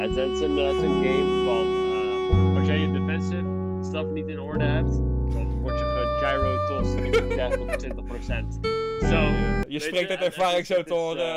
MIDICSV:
0, 0, Header, 1, 4, 480
1, 0, Start_track
1, 0, Tempo, 1115242
1, 41, Time_signature, 4, 2, 24, 8
1, 4146, End_track
2, 0, Start_track
2, 0, Title_t, "Alto saxophone"
2, 0, Program_c, 0, 65
2, 0, Note_on_c, 0, 66, 97
2, 1778, Note_off_c, 0, 66, 0
2, 2447, Note_on_c, 0, 74, 84
2, 2932, Note_on_c, 0, 71, 70
2, 2938, Note_off_c, 0, 74, 0
2, 3407, Note_off_c, 0, 71, 0
2, 3719, Note_on_c, 0, 69, 84
2, 3885, Note_on_c, 0, 67, 80
2, 3891, Note_off_c, 0, 69, 0
2, 4146, Note_off_c, 0, 67, 0
2, 4146, End_track
3, 0, Start_track
3, 0, Title_t, "Grand piano"
3, 0, Program_c, 1, 0
3, 0, Control_c, 1, 64, 127
3, 0, Note_on_c, 1, 61, 40
3, 0, Note_on_c, 1, 64, 50
3, 0, Note_on_c, 1, 69, 39
3, 45, Note_off_c, 1, 69, 0
3, 47, Note_off_c, 1, 61, 0
3, 47, Control_c, 1, 64, 0
3, 50, Note_off_c, 1, 64, 0
3, 117, Control_c, 1, 64, 127
3, 336, Note_on_c, 1, 52, 49
3, 348, Note_on_c, 1, 55, 42
3, 358, Note_on_c, 1, 59, 40
3, 372, Note_on_c, 1, 61, 40
3, 385, Note_on_c, 1, 64, 53
3, 980, Note_off_c, 1, 52, 0
3, 987, Note_on_c, 1, 52, 48
3, 993, Note_off_c, 1, 55, 0
3, 998, Note_off_c, 1, 59, 0
3, 999, Note_on_c, 1, 54, 47
3, 1001, Control_c, 1, 64, 0
3, 1005, Note_off_c, 1, 61, 0
3, 1010, Note_on_c, 1, 58, 44
3, 1011, Note_off_c, 1, 64, 0
3, 1024, Note_on_c, 1, 61, 44
3, 1033, Note_on_c, 1, 66, 51
3, 1070, Control_c, 1, 64, 127
3, 1485, Note_on_c, 1, 73, 33
3, 1719, Note_on_c, 1, 70, 39
3, 1864, Note_off_c, 1, 73, 0
3, 1940, Note_on_c, 1, 50, 40
3, 1955, Note_off_c, 1, 52, 0
3, 1955, Note_on_c, 1, 57, 40
3, 1962, Note_off_c, 1, 54, 0
3, 1963, Note_on_c, 1, 59, 42
3, 1965, Control_c, 1, 64, 0
3, 1967, Note_off_c, 1, 58, 0
3, 1974, Note_off_c, 1, 61, 0
3, 1977, Note_on_c, 1, 49, 42
3, 1979, Note_off_c, 1, 66, 0
3, 1988, Note_on_c, 1, 66, 46
3, 2054, Control_c, 1, 64, 127
3, 2063, Note_off_c, 1, 70, 0
3, 2916, Note_off_c, 1, 59, 0
3, 2923, Note_on_c, 1, 59, 35
3, 2930, Note_off_c, 1, 66, 0
3, 2931, Note_on_c, 1, 61, 32
3, 2937, Note_on_c, 1, 66, 42
3, 3872, Note_off_c, 1, 50, 0
3, 3879, Note_off_c, 1, 57, 0
3, 3879, Note_off_c, 1, 59, 0
3, 3881, Note_on_c, 1, 52, 46
3, 3883, Note_on_c, 1, 55, 41
3, 3885, Note_on_c, 1, 59, 40
3, 3885, Note_on_c, 1, 62, 43
3, 3887, Note_off_c, 1, 61, 0
3, 3887, Control_c, 1, 64, 0
3, 3890, Note_off_c, 1, 49, 0
3, 3890, Note_off_c, 1, 66, 0
3, 3891, Note_on_c, 1, 78, 52
3, 3958, Control_c, 1, 64, 127
3, 4146, Note_off_c, 1, 52, 0
3, 4146, Note_off_c, 1, 55, 0
3, 4146, Note_off_c, 1, 59, 0
3, 4146, Note_off_c, 1, 62, 0
3, 4146, Note_off_c, 1, 78, 0
3, 4146, End_track
4, 0, Start_track
4, 0, Title_t, "Upright bass"
4, 0, Program_c, 2, 32
4, 45, Note_on_c, 2, 37, 62
4, 980, Note_off_c, 2, 37, 0
4, 998, Note_on_c, 2, 42, 76
4, 1944, Note_off_c, 2, 42, 0
4, 1956, Note_on_c, 2, 35, 73
4, 2737, Note_off_c, 2, 35, 0
4, 2761, Note_on_c, 2, 42, 49
4, 2912, Note_off_c, 2, 42, 0
4, 2921, Note_on_c, 2, 30, 72
4, 3545, Note_off_c, 2, 30, 0
4, 3563, Note_on_c, 2, 33, 50
4, 3711, Note_off_c, 2, 33, 0
4, 3719, Note_on_c, 2, 29, 54
4, 3869, Note_off_c, 2, 29, 0
4, 3881, Note_on_c, 2, 28, 69
4, 4146, Note_off_c, 2, 28, 0
4, 4146, End_track
0, 0, End_of_file